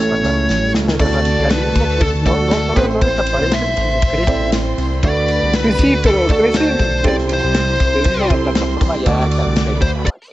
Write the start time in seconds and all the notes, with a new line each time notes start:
Already playing: A3 C#5
0.00 A1 A2 C#4 E4 A4
0.13 tambourine
0.23 C#2 A3 C#4 E4 A4, closed hi-hat, tambourine
0.49 A1, snare, tambourine
0.74 C#2, snare, tambourine
0.88 snare, tambourine
0.99 D2 D3 A3 D4 E4 A4 D5 A5, kick, crash, tambourine
1.06 F#4
1.25 ride, tambourine
1.39 C2, tambourine
1.49 B4, snare, ride, tambourine
1.75 D2, kick, ride, tambourine
2.01 A4, kick, ride, tambourine
2.25 A3 D4 F#4 A4 D5, kick, ride, tambourine
2.51 snare, ride, tambourine
2.75 A1 A2 C4 E4 A4 B4 C5 C6, kick, ride, tambourine
2.91 tambourine
3.01 A1 C5, kick, ride, tambourine
3.15 snare
3.26 ride, tambourine
3.41 B1
3.52 E5, snare, ride, tambourine
3.77 A1, ride, tambourine
4.02 kick, ride, tambourine
4.17 tambourine
4.27 C4 E4 A4 C5 D5, kick, ride, tambourine
4.52 snare, ride, tambourine
4.78 C2, ride, tambourine
5.03 D2 D3 A3 D4 F#4 A4 B4 D5 B5, kick, ride, tambourine
5.28 ride, tambourine
5.42 C2
5.53 B4, snare, ride, tambourine
5.78 D2, kick, ride, tambourine
6.04 A4, kick, ride, tambourine
6.29 A3 D4 F#4 A4 D5 A5, kick, ride, tambourine
6.54 C5, snare, ride, tambourine
6.79 B1, kick, ride, tambourine
7.03 C2 C3 C4 E4 G4 A4 C5 C6, kick, ride, tambourine
7.08 D5
7.18 snare
7.29 ride, tambourine
7.33 C5
7.44 C2, tambourine
7.54 snare, ride, tambourine
7.79 C2, kick, ride, tambourine
8.04 kick, ride, tambourine
8.30 C4 E4 G4 A4 C5, kick, ride, tambourine
8.55 snare, ride, tambourine
8.81 C2, kick, open hi-hat, ride, tambourine
9.06 D2 D3 A3 D4 F#4 A4 D5 D6, kick, hi-hat pedal, ride, tambourine
9.20 snare
9.31 ride, tambourine
9.46 C2
9.56 snare, ride, tambourine
9.81 D2 B4 C5 B5, kick, ride, tambourine
10.06 D5, kick, ride, tambourine